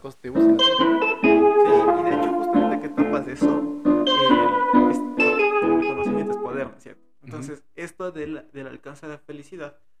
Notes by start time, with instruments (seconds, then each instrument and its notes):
0.35 clean electric guitar A3 C4 E4
0.59 tonewheel organ C5
0.78 clean electric guitar A3 C4 E4, tonewheel organ B4
1.02 tonewheel organ A4
1.23 clean electric guitar A3 C4 E4, tonewheel organ G#4
1.66 clean electric guitar A3 C4 E4
1.88 tonewheel organ F4
2.10 clean electric guitar A3 D4 F4
2.54 clean electric guitar A3 D4 F4
2.97 clean electric guitar A3 D4 F4
3.41 clean electric guitar A3 D4 F4
3.85 clean electric guitar B3 D4 F4
4.07 tonewheel organ C5
4.29 clean electric guitar B3 D4 F4, tonewheel organ B4
4.73 clean electric guitar B3 D4 F4
5.17 clean electric guitar B3 D4 F4, tonewheel organ A4
5.39 tonewheel organ G#4
5.62 clean electric guitar G#3 B3 E4
5.82 tonewheel organ G#4
6.05 clean electric guitar G#3 B3 E4
6.50 clean electric guitar G#3 B3 E4
6.93 clean electric guitar G#3 B3 E4